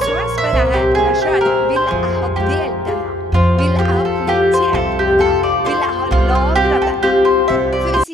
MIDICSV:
0, 0, Header, 1, 4, 480
1, 0, Start_track
1, 0, Key_signature, -4, "minor"
1, 0, Tempo, 466926
1, 545, Time_signature, 3, 2, 24, 8
1, 3427, Key_signature, -1, "major"
1, 5352, Tempo, 459418
1, 8309, End_track
2, 0, Start_track
2, 0, Title_t, "Mandolin"
2, 0, Program_c, 0, 25
2, 12, Note_on_c, 0, 73, 89
2, 376, Note_off_c, 0, 73, 0
2, 387, Note_on_c, 0, 76, 100
2, 629, Note_off_c, 0, 76, 0
2, 756, Note_on_c, 0, 67, 67
2, 970, Note_off_c, 0, 67, 0
2, 974, Note_on_c, 0, 68, 88
2, 1228, Note_off_c, 0, 68, 0
2, 1250, Note_on_c, 0, 67, 63
2, 1448, Note_on_c, 0, 70, 80
2, 1491, Note_off_c, 0, 67, 0
2, 1805, Note_off_c, 0, 70, 0
2, 1809, Note_on_c, 0, 72, 76
2, 1936, Note_on_c, 0, 68, 68
2, 1938, Note_off_c, 0, 72, 0
2, 2421, Note_off_c, 0, 68, 0
2, 2425, Note_on_c, 0, 67, 63
2, 2891, Note_off_c, 0, 67, 0
2, 3436, Note_on_c, 0, 65, 76
2, 3668, Note_off_c, 0, 65, 0
2, 3685, Note_on_c, 0, 65, 71
2, 3887, Note_off_c, 0, 65, 0
2, 3891, Note_on_c, 0, 67, 82
2, 4138, Note_off_c, 0, 67, 0
2, 4163, Note_on_c, 0, 69, 65
2, 4399, Note_off_c, 0, 69, 0
2, 4407, Note_on_c, 0, 67, 81
2, 4660, Note_off_c, 0, 67, 0
2, 4662, Note_on_c, 0, 72, 74
2, 4864, Note_off_c, 0, 72, 0
2, 4881, Note_on_c, 0, 69, 80
2, 5111, Note_off_c, 0, 69, 0
2, 5131, Note_on_c, 0, 67, 72
2, 5337, Note_off_c, 0, 67, 0
2, 5352, Note_on_c, 0, 69, 95
2, 5585, Note_off_c, 0, 69, 0
2, 5589, Note_on_c, 0, 74, 77
2, 5823, Note_off_c, 0, 74, 0
2, 5828, Note_on_c, 0, 72, 96
2, 6272, Note_off_c, 0, 72, 0
2, 6308, Note_on_c, 0, 65, 94
2, 6537, Note_off_c, 0, 65, 0
2, 6549, Note_on_c, 0, 65, 77
2, 6757, Note_off_c, 0, 65, 0
2, 6761, Note_on_c, 0, 67, 101
2, 7030, Note_off_c, 0, 67, 0
2, 7034, Note_on_c, 0, 69, 80
2, 7095, Note_off_c, 0, 69, 0
2, 7253, Note_on_c, 0, 67, 96
2, 7486, Note_on_c, 0, 72, 83
2, 7519, Note_off_c, 0, 67, 0
2, 7713, Note_off_c, 0, 72, 0
2, 7724, Note_on_c, 0, 76, 88
2, 7796, Note_off_c, 0, 76, 0
2, 7984, Note_on_c, 0, 74, 74
2, 8201, Note_off_c, 0, 74, 0
2, 8205, Note_on_c, 0, 72, 87
2, 8309, Note_off_c, 0, 72, 0
2, 8309, End_track
3, 0, Start_track
3, 0, Title_t, "Nylon-string guitar"
3, 0, Program_c, 1, 24
3, 71, Note_on_c, 1, 70, 46
3, 78, Note_on_c, 1, 73, 53
3, 450, Note_off_c, 1, 70, 0
3, 454, Note_off_c, 1, 73, 0
3, 542, Note_on_c, 1, 60, 49
3, 1004, Note_off_c, 1, 60, 0
3, 1006, Note_on_c, 1, 67, 39
3, 1013, Note_on_c, 1, 72, 42
3, 1017, Note_on_c, 1, 76, 40
3, 1391, Note_off_c, 1, 67, 0
3, 1393, Note_off_c, 1, 72, 0
3, 1397, Note_off_c, 1, 76, 0
3, 1492, Note_on_c, 1, 67, 51
3, 1498, Note_on_c, 1, 76, 56
3, 1503, Note_on_c, 1, 72, 51
3, 1875, Note_off_c, 1, 67, 0
3, 1879, Note_off_c, 1, 76, 0
3, 1882, Note_off_c, 1, 72, 0
3, 1960, Note_on_c, 1, 53, 55
3, 2432, Note_off_c, 1, 53, 0
3, 2461, Note_on_c, 1, 65, 33
3, 2465, Note_on_c, 1, 56, 37
3, 2470, Note_on_c, 1, 67, 32
3, 2848, Note_off_c, 1, 65, 0
3, 2851, Note_off_c, 1, 56, 0
3, 2852, Note_off_c, 1, 67, 0
3, 2952, Note_on_c, 1, 65, 42
3, 2962, Note_on_c, 1, 68, 53
3, 2964, Note_on_c, 1, 67, 40
3, 3338, Note_off_c, 1, 65, 0
3, 3342, Note_off_c, 1, 67, 0
3, 3345, Note_off_c, 1, 68, 0
3, 3445, Note_on_c, 1, 53, 48
3, 3902, Note_on_c, 1, 65, 41
3, 3905, Note_off_c, 1, 53, 0
3, 3907, Note_on_c, 1, 67, 33
3, 3909, Note_on_c, 1, 69, 44
3, 4292, Note_off_c, 1, 65, 0
3, 4294, Note_off_c, 1, 67, 0
3, 4296, Note_off_c, 1, 69, 0
3, 4392, Note_on_c, 1, 65, 55
3, 4397, Note_on_c, 1, 69, 55
3, 4399, Note_on_c, 1, 67, 45
3, 4775, Note_off_c, 1, 65, 0
3, 4778, Note_off_c, 1, 69, 0
3, 4779, Note_off_c, 1, 67, 0
3, 4876, Note_on_c, 1, 48, 59
3, 5331, Note_on_c, 1, 65, 42
3, 5336, Note_on_c, 1, 67, 40
3, 5337, Note_off_c, 1, 48, 0
3, 5344, Note_on_c, 1, 69, 48
3, 5724, Note_off_c, 1, 65, 0
3, 5725, Note_off_c, 1, 67, 0
3, 5732, Note_off_c, 1, 69, 0
3, 5813, Note_on_c, 1, 65, 46
3, 5821, Note_on_c, 1, 67, 43
3, 5830, Note_on_c, 1, 69, 61
3, 6202, Note_off_c, 1, 65, 0
3, 6206, Note_off_c, 1, 67, 0
3, 6212, Note_off_c, 1, 69, 0
3, 6294, Note_on_c, 1, 48, 54
3, 6760, Note_off_c, 1, 48, 0
3, 6769, Note_on_c, 1, 65, 40
3, 6774, Note_on_c, 1, 60, 41
3, 6782, Note_on_c, 1, 67, 53
3, 7156, Note_off_c, 1, 65, 0
3, 7159, Note_off_c, 1, 60, 0
3, 7161, Note_off_c, 1, 67, 0
3, 7257, Note_on_c, 1, 65, 52
3, 7260, Note_on_c, 1, 60, 56
3, 7266, Note_on_c, 1, 67, 64
3, 7646, Note_off_c, 1, 65, 0
3, 7648, Note_off_c, 1, 60, 0
3, 7650, Note_off_c, 1, 67, 0
3, 7743, Note_on_c, 1, 48, 67
3, 8215, Note_off_c, 1, 48, 0
3, 8221, Note_on_c, 1, 60, 40
3, 8223, Note_on_c, 1, 64, 37
3, 8235, Note_on_c, 1, 67, 51
3, 8309, Note_off_c, 1, 60, 0
3, 8309, Note_off_c, 1, 64, 0
3, 8309, Note_off_c, 1, 67, 0
3, 8309, End_track
4, 0, Start_track
4, 0, Title_t, "Upright bass"
4, 0, Program_c, 2, 32
4, 537, Note_on_c, 2, 36, 69
4, 1156, Note_off_c, 2, 36, 0
4, 1973, Note_on_c, 2, 41, 78
4, 2602, Note_off_c, 2, 41, 0
4, 3414, Note_on_c, 2, 41, 84
4, 4046, Note_off_c, 2, 41, 0
4, 4862, Note_on_c, 2, 36, 93
4, 5486, Note_off_c, 2, 36, 0
4, 6296, Note_on_c, 2, 36, 92
4, 6918, Note_off_c, 2, 36, 0
4, 7740, Note_on_c, 2, 36, 84
4, 8309, Note_off_c, 2, 36, 0
4, 8309, End_track
0, 0, End_of_file